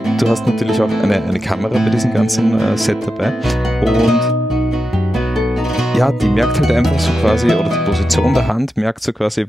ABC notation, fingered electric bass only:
X:1
M:4/4
L:1/8
Q:1/4=141
K:none
V:1 name="Fingered electric bass" clef=bass
z8 | z8 | B,,,3 B,,2 B,,,2 ^F,, | B,,,3 B,,2 B,,,2 ^D,, |
E,,3 E,2 E,,2 B,,, |]